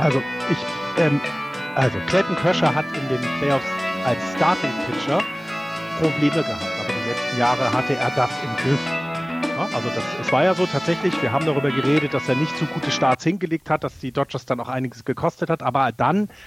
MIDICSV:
0, 0, Header, 1, 6, 480
1, 0, Start_track
1, 0, Tempo, 565504
1, 93, Time_signature, 6, 3, 24, 8
1, 11160, End_track
2, 0, Start_track
2, 0, Title_t, "Clean electric guitar"
2, 0, Program_c, 0, 27
2, 0, Note_on_c, 0, 73, 64
2, 87, Note_off_c, 0, 73, 0
2, 90, Note_on_c, 0, 71, 87
2, 337, Note_off_c, 0, 71, 0
2, 337, Note_on_c, 0, 74, 79
2, 810, Note_off_c, 0, 74, 0
2, 813, Note_on_c, 0, 71, 89
2, 1055, Note_off_c, 0, 71, 0
2, 1055, Note_on_c, 0, 74, 61
2, 1302, Note_off_c, 0, 74, 0
2, 1302, Note_on_c, 0, 71, 71
2, 1542, Note_off_c, 0, 71, 0
2, 1542, Note_on_c, 0, 73, 89
2, 1779, Note_off_c, 0, 73, 0
2, 1779, Note_on_c, 0, 76, 85
2, 2254, Note_off_c, 0, 76, 0
2, 2257, Note_on_c, 0, 74, 92
2, 2498, Note_off_c, 0, 74, 0
2, 2498, Note_on_c, 0, 76, 65
2, 2735, Note_off_c, 0, 76, 0
2, 2745, Note_on_c, 0, 73, 76
2, 2964, Note_off_c, 0, 73, 0
2, 2974, Note_on_c, 0, 73, 87
2, 3207, Note_off_c, 0, 73, 0
2, 3210, Note_on_c, 0, 76, 80
2, 3689, Note_off_c, 0, 76, 0
2, 3692, Note_on_c, 0, 73, 78
2, 3932, Note_off_c, 0, 73, 0
2, 3938, Note_on_c, 0, 76, 74
2, 4168, Note_off_c, 0, 76, 0
2, 4168, Note_on_c, 0, 73, 72
2, 4403, Note_off_c, 0, 73, 0
2, 4413, Note_on_c, 0, 73, 87
2, 4658, Note_off_c, 0, 73, 0
2, 4658, Note_on_c, 0, 76, 81
2, 5129, Note_off_c, 0, 76, 0
2, 5133, Note_on_c, 0, 73, 77
2, 5364, Note_off_c, 0, 73, 0
2, 5364, Note_on_c, 0, 76, 70
2, 5607, Note_off_c, 0, 76, 0
2, 5611, Note_on_c, 0, 73, 74
2, 5848, Note_off_c, 0, 73, 0
2, 5852, Note_on_c, 0, 71, 92
2, 6086, Note_off_c, 0, 71, 0
2, 6090, Note_on_c, 0, 74, 79
2, 6558, Note_off_c, 0, 74, 0
2, 6561, Note_on_c, 0, 71, 89
2, 6796, Note_off_c, 0, 71, 0
2, 6799, Note_on_c, 0, 74, 72
2, 7040, Note_off_c, 0, 74, 0
2, 7040, Note_on_c, 0, 71, 78
2, 7283, Note_off_c, 0, 71, 0
2, 7283, Note_on_c, 0, 73, 93
2, 7521, Note_off_c, 0, 73, 0
2, 7524, Note_on_c, 0, 76, 82
2, 8000, Note_off_c, 0, 76, 0
2, 8003, Note_on_c, 0, 74, 93
2, 8252, Note_off_c, 0, 74, 0
2, 8252, Note_on_c, 0, 76, 65
2, 8482, Note_off_c, 0, 76, 0
2, 8482, Note_on_c, 0, 73, 76
2, 8722, Note_off_c, 0, 73, 0
2, 8732, Note_on_c, 0, 73, 89
2, 8972, Note_off_c, 0, 73, 0
2, 8972, Note_on_c, 0, 76, 85
2, 9440, Note_off_c, 0, 76, 0
2, 9443, Note_on_c, 0, 73, 94
2, 9686, Note_off_c, 0, 73, 0
2, 9686, Note_on_c, 0, 76, 76
2, 9927, Note_off_c, 0, 76, 0
2, 9927, Note_on_c, 0, 73, 71
2, 10154, Note_off_c, 0, 73, 0
2, 10165, Note_on_c, 0, 73, 79
2, 10400, Note_off_c, 0, 73, 0
2, 10404, Note_on_c, 0, 71, 73
2, 10887, Note_off_c, 0, 71, 0
2, 10890, Note_on_c, 0, 74, 78
2, 11131, Note_off_c, 0, 74, 0
2, 11160, End_track
3, 0, Start_track
3, 0, Title_t, "Trumpet"
3, 0, Program_c, 1, 56
3, 0, Note_on_c, 1, 73, 85
3, 102, Note_on_c, 1, 71, 103
3, 115, Note_off_c, 1, 73, 0
3, 824, Note_on_c, 1, 69, 93
3, 837, Note_off_c, 1, 71, 0
3, 1359, Note_off_c, 1, 69, 0
3, 1535, Note_on_c, 1, 71, 96
3, 2252, Note_on_c, 1, 74, 87
3, 2264, Note_off_c, 1, 71, 0
3, 2970, Note_on_c, 1, 73, 105
3, 2983, Note_off_c, 1, 74, 0
3, 3637, Note_off_c, 1, 73, 0
3, 3637, Note_on_c, 1, 73, 70
3, 3690, Note_on_c, 1, 71, 103
3, 3703, Note_off_c, 1, 73, 0
3, 4231, Note_off_c, 1, 71, 0
3, 4401, Note_on_c, 1, 73, 103
3, 5123, Note_on_c, 1, 76, 107
3, 5136, Note_off_c, 1, 73, 0
3, 5845, Note_on_c, 1, 74, 114
3, 5858, Note_off_c, 1, 76, 0
3, 6569, Note_on_c, 1, 78, 119
3, 6582, Note_off_c, 1, 74, 0
3, 7288, Note_off_c, 1, 78, 0
3, 7293, Note_on_c, 1, 71, 110
3, 7749, Note_off_c, 1, 71, 0
3, 8005, Note_on_c, 1, 74, 109
3, 8679, Note_on_c, 1, 71, 76
3, 8692, Note_off_c, 1, 74, 0
3, 8740, Note_on_c, 1, 69, 112
3, 8753, Note_off_c, 1, 71, 0
3, 9694, Note_off_c, 1, 69, 0
3, 10175, Note_on_c, 1, 71, 104
3, 10881, Note_on_c, 1, 68, 82
3, 10894, Note_off_c, 1, 71, 0
3, 11103, Note_on_c, 1, 66, 88
3, 11116, Note_off_c, 1, 68, 0
3, 11160, Note_off_c, 1, 66, 0
3, 11160, End_track
4, 0, Start_track
4, 0, Title_t, "Clean electric guitar"
4, 0, Program_c, 2, 27
4, 0, Note_on_c, 2, 45, 64
4, 84, Note_on_c, 2, 47, 75
4, 91, Note_off_c, 2, 45, 0
4, 91, Note_on_c, 2, 66, 65
4, 340, Note_on_c, 2, 69, 68
4, 568, Note_off_c, 2, 47, 0
4, 568, Note_on_c, 2, 50, 65
4, 824, Note_on_c, 2, 47, 66
4, 1058, Note_off_c, 2, 47, 0
4, 1070, Note_on_c, 2, 49, 65
4, 1291, Note_off_c, 2, 50, 0
4, 1300, Note_on_c, 2, 50, 60
4, 1302, Note_off_c, 2, 49, 0
4, 1503, Note_off_c, 2, 66, 0
4, 1508, Note_off_c, 2, 69, 0
4, 1536, Note_off_c, 2, 50, 0
4, 1541, Note_on_c, 2, 40, 92
4, 1549, Note_on_c, 2, 64, 56
4, 1788, Note_on_c, 2, 68, 66
4, 2022, Note_on_c, 2, 56, 61
4, 2267, Note_off_c, 2, 64, 0
4, 2270, Note_on_c, 2, 64, 65
4, 2498, Note_off_c, 2, 40, 0
4, 2507, Note_on_c, 2, 40, 63
4, 2735, Note_off_c, 2, 68, 0
4, 2745, Note_on_c, 2, 68, 64
4, 2949, Note_off_c, 2, 56, 0
4, 2950, Note_off_c, 2, 68, 0
4, 2976, Note_off_c, 2, 40, 0
4, 2979, Note_on_c, 2, 42, 69
4, 2983, Note_on_c, 2, 54, 59
4, 2987, Note_on_c, 2, 57, 57
4, 2997, Note_off_c, 2, 64, 0
4, 3000, Note_on_c, 2, 61, 59
4, 3004, Note_on_c, 2, 64, 56
4, 3227, Note_off_c, 2, 64, 0
4, 3231, Note_on_c, 2, 64, 61
4, 3447, Note_off_c, 2, 54, 0
4, 3457, Note_on_c, 2, 54, 54
4, 3690, Note_off_c, 2, 61, 0
4, 3693, Note_on_c, 2, 61, 63
4, 3934, Note_on_c, 2, 49, 61
4, 4164, Note_off_c, 2, 64, 0
4, 4175, Note_on_c, 2, 64, 68
4, 4383, Note_off_c, 2, 61, 0
4, 4384, Note_off_c, 2, 49, 0
4, 4385, Note_off_c, 2, 54, 0
4, 4386, Note_off_c, 2, 42, 0
4, 4406, Note_on_c, 2, 59, 61
4, 4409, Note_on_c, 2, 45, 79
4, 4431, Note_off_c, 2, 57, 0
4, 4541, Note_off_c, 2, 59, 0
4, 4541, Note_on_c, 2, 61, 47
4, 4653, Note_off_c, 2, 64, 0
4, 4668, Note_on_c, 2, 68, 61
4, 4903, Note_on_c, 2, 52, 59
4, 5128, Note_on_c, 2, 42, 60
4, 5359, Note_off_c, 2, 42, 0
4, 5362, Note_on_c, 2, 44, 58
4, 5600, Note_off_c, 2, 45, 0
4, 5606, Note_off_c, 2, 44, 0
4, 5610, Note_on_c, 2, 45, 59
4, 5827, Note_off_c, 2, 52, 0
4, 5829, Note_off_c, 2, 68, 0
4, 5841, Note_off_c, 2, 45, 0
4, 5844, Note_on_c, 2, 47, 73
4, 5848, Note_off_c, 2, 61, 0
4, 5851, Note_on_c, 2, 62, 65
4, 6094, Note_on_c, 2, 66, 67
4, 6318, Note_on_c, 2, 50, 65
4, 6326, Note_off_c, 2, 47, 0
4, 6552, Note_on_c, 2, 47, 66
4, 6800, Note_off_c, 2, 47, 0
4, 6806, Note_on_c, 2, 49, 65
4, 7029, Note_off_c, 2, 50, 0
4, 7039, Note_on_c, 2, 50, 67
4, 7047, Note_off_c, 2, 49, 0
4, 7260, Note_off_c, 2, 62, 0
4, 7261, Note_off_c, 2, 66, 0
4, 7282, Note_on_c, 2, 40, 81
4, 7283, Note_off_c, 2, 50, 0
4, 7292, Note_on_c, 2, 62, 67
4, 7522, Note_on_c, 2, 68, 70
4, 7764, Note_on_c, 2, 52, 61
4, 7997, Note_off_c, 2, 62, 0
4, 8008, Note_on_c, 2, 62, 61
4, 8252, Note_on_c, 2, 47, 67
4, 8472, Note_off_c, 2, 68, 0
4, 8475, Note_on_c, 2, 68, 66
4, 8698, Note_off_c, 2, 62, 0
4, 8701, Note_off_c, 2, 47, 0
4, 8714, Note_on_c, 2, 45, 85
4, 8717, Note_on_c, 2, 59, 55
4, 8724, Note_off_c, 2, 40, 0
4, 8740, Note_off_c, 2, 68, 0
4, 8846, Note_off_c, 2, 59, 0
4, 8846, Note_on_c, 2, 61, 54
4, 8977, Note_on_c, 2, 64, 69
4, 9204, Note_off_c, 2, 52, 0
4, 9208, Note_on_c, 2, 52, 64
4, 9444, Note_off_c, 2, 61, 0
4, 9455, Note_on_c, 2, 61, 66
4, 9682, Note_off_c, 2, 45, 0
4, 9684, Note_on_c, 2, 40, 67
4, 9919, Note_off_c, 2, 64, 0
4, 9929, Note_on_c, 2, 64, 73
4, 10140, Note_off_c, 2, 52, 0
4, 10143, Note_off_c, 2, 61, 0
4, 10147, Note_off_c, 2, 40, 0
4, 10155, Note_on_c, 2, 40, 77
4, 10157, Note_on_c, 2, 59, 54
4, 10271, Note_off_c, 2, 59, 0
4, 10271, Note_on_c, 2, 62, 46
4, 10632, Note_on_c, 2, 52, 57
4, 10635, Note_off_c, 2, 64, 0
4, 10639, Note_on_c, 2, 66, 55
4, 11124, Note_on_c, 2, 47, 61
4, 11131, Note_on_c, 2, 56, 58
4, 11160, Note_off_c, 2, 40, 0
4, 11160, Note_off_c, 2, 47, 0
4, 11160, Note_off_c, 2, 52, 0
4, 11160, Note_off_c, 2, 56, 0
4, 11160, Note_off_c, 2, 62, 0
4, 11160, Note_off_c, 2, 66, 0
4, 11160, End_track
5, 0, Start_track
5, 0, Title_t, "Fingered electric bass"
5, 0, Program_c, 3, 33
5, 98, Note_on_c, 3, 35, 88
5, 412, Note_off_c, 3, 35, 0
5, 466, Note_on_c, 3, 35, 81
5, 671, Note_off_c, 3, 35, 0
5, 709, Note_on_c, 3, 35, 86
5, 913, Note_off_c, 3, 35, 0
5, 1055, Note_on_c, 3, 38, 83
5, 1160, Note_off_c, 3, 38, 0
5, 1311, Note_on_c, 3, 35, 77
5, 1514, Note_off_c, 3, 35, 0
5, 1540, Note_on_c, 3, 40, 94
5, 1854, Note_off_c, 3, 40, 0
5, 1910, Note_on_c, 3, 40, 93
5, 2114, Note_off_c, 3, 40, 0
5, 2139, Note_on_c, 3, 40, 100
5, 2347, Note_off_c, 3, 40, 0
5, 2499, Note_on_c, 3, 44, 79
5, 2602, Note_off_c, 3, 44, 0
5, 2740, Note_on_c, 3, 40, 90
5, 2948, Note_off_c, 3, 40, 0
5, 2974, Note_on_c, 3, 42, 103
5, 3290, Note_off_c, 3, 42, 0
5, 3336, Note_on_c, 3, 42, 87
5, 3545, Note_off_c, 3, 42, 0
5, 3581, Note_on_c, 3, 42, 91
5, 3788, Note_off_c, 3, 42, 0
5, 3930, Note_on_c, 3, 45, 78
5, 4037, Note_off_c, 3, 45, 0
5, 4174, Note_on_c, 3, 34, 84
5, 4384, Note_off_c, 3, 34, 0
5, 4413, Note_on_c, 3, 33, 96
5, 4728, Note_off_c, 3, 33, 0
5, 4781, Note_on_c, 3, 33, 74
5, 4988, Note_off_c, 3, 33, 0
5, 5016, Note_on_c, 3, 33, 90
5, 5225, Note_off_c, 3, 33, 0
5, 5369, Note_on_c, 3, 37, 83
5, 5475, Note_off_c, 3, 37, 0
5, 5609, Note_on_c, 3, 42, 82
5, 5820, Note_off_c, 3, 42, 0
5, 5852, Note_on_c, 3, 35, 99
5, 6167, Note_off_c, 3, 35, 0
5, 6206, Note_on_c, 3, 35, 82
5, 6418, Note_off_c, 3, 35, 0
5, 6445, Note_on_c, 3, 35, 92
5, 6658, Note_off_c, 3, 35, 0
5, 6805, Note_on_c, 3, 38, 91
5, 6912, Note_off_c, 3, 38, 0
5, 7045, Note_on_c, 3, 35, 91
5, 7257, Note_off_c, 3, 35, 0
5, 7286, Note_on_c, 3, 40, 110
5, 7603, Note_off_c, 3, 40, 0
5, 7637, Note_on_c, 3, 40, 85
5, 7852, Note_off_c, 3, 40, 0
5, 7882, Note_on_c, 3, 40, 95
5, 8095, Note_off_c, 3, 40, 0
5, 8242, Note_on_c, 3, 44, 90
5, 8349, Note_off_c, 3, 44, 0
5, 8487, Note_on_c, 3, 35, 93
5, 8698, Note_off_c, 3, 35, 0
5, 8730, Note_on_c, 3, 33, 112
5, 9045, Note_off_c, 3, 33, 0
5, 9096, Note_on_c, 3, 33, 82
5, 9303, Note_off_c, 3, 33, 0
5, 9334, Note_on_c, 3, 33, 103
5, 9542, Note_off_c, 3, 33, 0
5, 9691, Note_on_c, 3, 37, 94
5, 9795, Note_off_c, 3, 37, 0
5, 9934, Note_on_c, 3, 32, 86
5, 10143, Note_off_c, 3, 32, 0
5, 10161, Note_on_c, 3, 28, 84
5, 10270, Note_off_c, 3, 28, 0
5, 10409, Note_on_c, 3, 28, 87
5, 10621, Note_off_c, 3, 28, 0
5, 10650, Note_on_c, 3, 28, 80
5, 10756, Note_off_c, 3, 28, 0
5, 10767, Note_on_c, 3, 35, 76
5, 10874, Note_off_c, 3, 35, 0
5, 11010, Note_on_c, 3, 35, 81
5, 11116, Note_off_c, 3, 35, 0
5, 11134, Note_on_c, 3, 40, 81
5, 11160, Note_off_c, 3, 40, 0
5, 11160, End_track
6, 0, Start_track
6, 0, Title_t, "Drums"
6, 100, Note_on_c, 9, 36, 109
6, 103, Note_on_c, 9, 42, 90
6, 185, Note_off_c, 9, 36, 0
6, 187, Note_off_c, 9, 42, 0
6, 342, Note_on_c, 9, 42, 77
6, 427, Note_off_c, 9, 42, 0
6, 580, Note_on_c, 9, 36, 68
6, 581, Note_on_c, 9, 42, 57
6, 665, Note_off_c, 9, 36, 0
6, 666, Note_off_c, 9, 42, 0
6, 826, Note_on_c, 9, 42, 74
6, 830, Note_on_c, 9, 38, 100
6, 911, Note_off_c, 9, 42, 0
6, 914, Note_off_c, 9, 38, 0
6, 1067, Note_on_c, 9, 42, 70
6, 1152, Note_off_c, 9, 42, 0
6, 1308, Note_on_c, 9, 42, 70
6, 1393, Note_off_c, 9, 42, 0
6, 1542, Note_on_c, 9, 36, 110
6, 1552, Note_on_c, 9, 42, 87
6, 1627, Note_off_c, 9, 36, 0
6, 1637, Note_off_c, 9, 42, 0
6, 1788, Note_on_c, 9, 42, 69
6, 1873, Note_off_c, 9, 42, 0
6, 2019, Note_on_c, 9, 36, 67
6, 2022, Note_on_c, 9, 42, 58
6, 2103, Note_off_c, 9, 36, 0
6, 2106, Note_off_c, 9, 42, 0
6, 2257, Note_on_c, 9, 42, 88
6, 2260, Note_on_c, 9, 38, 101
6, 2341, Note_off_c, 9, 42, 0
6, 2345, Note_off_c, 9, 38, 0
6, 2498, Note_on_c, 9, 42, 73
6, 2583, Note_off_c, 9, 42, 0
6, 2736, Note_on_c, 9, 42, 79
6, 2821, Note_off_c, 9, 42, 0
6, 2975, Note_on_c, 9, 36, 115
6, 2979, Note_on_c, 9, 42, 88
6, 3060, Note_off_c, 9, 36, 0
6, 3063, Note_off_c, 9, 42, 0
6, 3218, Note_on_c, 9, 42, 83
6, 3303, Note_off_c, 9, 42, 0
6, 3456, Note_on_c, 9, 36, 65
6, 3461, Note_on_c, 9, 42, 60
6, 3541, Note_off_c, 9, 36, 0
6, 3546, Note_off_c, 9, 42, 0
6, 3703, Note_on_c, 9, 38, 50
6, 3788, Note_off_c, 9, 38, 0
6, 3824, Note_on_c, 9, 38, 55
6, 3908, Note_off_c, 9, 38, 0
6, 4062, Note_on_c, 9, 38, 71
6, 4147, Note_off_c, 9, 38, 0
6, 4180, Note_on_c, 9, 38, 98
6, 4265, Note_off_c, 9, 38, 0
6, 4304, Note_on_c, 9, 38, 86
6, 4389, Note_off_c, 9, 38, 0
6, 4412, Note_on_c, 9, 42, 90
6, 4413, Note_on_c, 9, 36, 108
6, 4497, Note_off_c, 9, 42, 0
6, 4498, Note_off_c, 9, 36, 0
6, 4650, Note_on_c, 9, 42, 69
6, 4735, Note_off_c, 9, 42, 0
6, 4891, Note_on_c, 9, 42, 62
6, 4892, Note_on_c, 9, 36, 67
6, 4975, Note_off_c, 9, 42, 0
6, 4977, Note_off_c, 9, 36, 0
6, 5125, Note_on_c, 9, 42, 86
6, 5129, Note_on_c, 9, 38, 110
6, 5210, Note_off_c, 9, 42, 0
6, 5214, Note_off_c, 9, 38, 0
6, 5373, Note_on_c, 9, 42, 67
6, 5458, Note_off_c, 9, 42, 0
6, 5611, Note_on_c, 9, 42, 73
6, 5696, Note_off_c, 9, 42, 0
6, 5849, Note_on_c, 9, 36, 103
6, 5849, Note_on_c, 9, 42, 87
6, 5934, Note_off_c, 9, 36, 0
6, 5934, Note_off_c, 9, 42, 0
6, 6086, Note_on_c, 9, 42, 77
6, 6170, Note_off_c, 9, 42, 0
6, 6326, Note_on_c, 9, 36, 76
6, 6326, Note_on_c, 9, 42, 66
6, 6411, Note_off_c, 9, 36, 0
6, 6411, Note_off_c, 9, 42, 0
6, 6560, Note_on_c, 9, 42, 83
6, 6563, Note_on_c, 9, 38, 108
6, 6644, Note_off_c, 9, 42, 0
6, 6648, Note_off_c, 9, 38, 0
6, 6805, Note_on_c, 9, 42, 69
6, 6890, Note_off_c, 9, 42, 0
6, 7050, Note_on_c, 9, 42, 76
6, 7135, Note_off_c, 9, 42, 0
6, 7285, Note_on_c, 9, 36, 106
6, 7287, Note_on_c, 9, 42, 106
6, 7370, Note_off_c, 9, 36, 0
6, 7372, Note_off_c, 9, 42, 0
6, 7528, Note_on_c, 9, 42, 76
6, 7613, Note_off_c, 9, 42, 0
6, 7765, Note_on_c, 9, 36, 75
6, 7767, Note_on_c, 9, 42, 68
6, 7850, Note_off_c, 9, 36, 0
6, 7852, Note_off_c, 9, 42, 0
6, 8008, Note_on_c, 9, 42, 95
6, 8011, Note_on_c, 9, 38, 110
6, 8092, Note_off_c, 9, 42, 0
6, 8096, Note_off_c, 9, 38, 0
6, 8246, Note_on_c, 9, 42, 71
6, 8331, Note_off_c, 9, 42, 0
6, 8489, Note_on_c, 9, 42, 76
6, 8574, Note_off_c, 9, 42, 0
6, 8728, Note_on_c, 9, 36, 109
6, 8731, Note_on_c, 9, 42, 82
6, 8812, Note_off_c, 9, 36, 0
6, 8816, Note_off_c, 9, 42, 0
6, 8968, Note_on_c, 9, 42, 77
6, 9053, Note_off_c, 9, 42, 0
6, 9207, Note_on_c, 9, 36, 74
6, 9208, Note_on_c, 9, 42, 63
6, 9292, Note_off_c, 9, 36, 0
6, 9293, Note_off_c, 9, 42, 0
6, 9444, Note_on_c, 9, 42, 81
6, 9447, Note_on_c, 9, 38, 104
6, 9529, Note_off_c, 9, 42, 0
6, 9532, Note_off_c, 9, 38, 0
6, 9685, Note_on_c, 9, 42, 67
6, 9770, Note_off_c, 9, 42, 0
6, 9926, Note_on_c, 9, 48, 62
6, 10011, Note_off_c, 9, 48, 0
6, 10047, Note_on_c, 9, 38, 85
6, 10132, Note_off_c, 9, 38, 0
6, 10155, Note_on_c, 9, 42, 73
6, 10165, Note_on_c, 9, 36, 102
6, 10240, Note_off_c, 9, 42, 0
6, 10250, Note_off_c, 9, 36, 0
6, 10408, Note_on_c, 9, 42, 60
6, 10493, Note_off_c, 9, 42, 0
6, 10650, Note_on_c, 9, 36, 63
6, 10650, Note_on_c, 9, 42, 56
6, 10734, Note_off_c, 9, 36, 0
6, 10735, Note_off_c, 9, 42, 0
6, 10888, Note_on_c, 9, 42, 71
6, 10891, Note_on_c, 9, 38, 98
6, 10972, Note_off_c, 9, 42, 0
6, 10976, Note_off_c, 9, 38, 0
6, 11132, Note_on_c, 9, 42, 59
6, 11160, Note_off_c, 9, 42, 0
6, 11160, End_track
0, 0, End_of_file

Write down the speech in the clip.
Also ich, ähm, Also Clayton Kershaw hat in den Playoffs als Starting Pitcher Probleme gehabt, aber die letzten Jahre hatte er das im Griff. Ja, also das, es war ja so tatsächlich, wir haben darüber geredet, dass er nicht so gute Starts hingelegt hat, dass die Dodgers dann auch einiges gekostet hat, aber dann